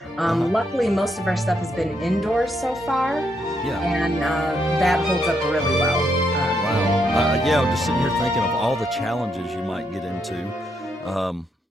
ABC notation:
X:1
M:3/4
L:1/8
Q:1/4=162
K:Bb
V:1 name="Violin section"
d f g2 f g | a2 f d e2 | f2 b2 g a | b a g2 f2 |
g3 e' d' c' | d'2 c'2 a2 | d f g2 a2 | b4- b z |
[K:Bbm] f f f f f f | f f f f f f |]
V:2 name="Viola section"
B2 d2 d2- | d2 A2 c2 | B4 G2 | F2 B2 d2 |
c2 B4 | A2 A2 c2 | B2 e2 c2 | d2 f e d f |
[K:Bbm] D F G2 F G | =A G F2 E2 |]
V:3 name="Violin section"
D F G2 F G | A2 F D E2 | F2 B2 G A | B A G2 F2 |
G3 e d c | d2 c2 A2 | D F G2 A2 | B4- B z |
[K:Bbm] d d d d d d | [ce] [ce] [ce] [ce] [ce] [ce] |]
V:4 name="Cello section" clef=bass
D,, F,, G,,2 F,, G,, | A,,2 F,, D,, E,,2 | B,,6 | D,6 |
E,2 z4 | F,,2 z4 | G,,2 E,,2 F,,2 | B,,2 z4 |
[K:Bbm] B,,2 B,,2 B,,2 | =A,,2 A,,2 A,,2 |]
V:5 name="Double bass section" clef=bass
D,, F,,, G,,,2 F,,, G,,, | A,,,2 F,,, D,, E,,2 | B,,,6 | D,,6 |
E,,2 z4 | F,,,2 z4 | G,,,2 E,,2 F,,,2 | B,,,2 z4 |
[K:Bbm] z6 | z6 |]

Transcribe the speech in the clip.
Um, uh-huh. Luckily, most of our stuff has been indoors so far. Yeah. And uh, that holds up really well. Um, wow. Uh, yeah, I'm just sitting here thinking of all the challenges you might get into. Um,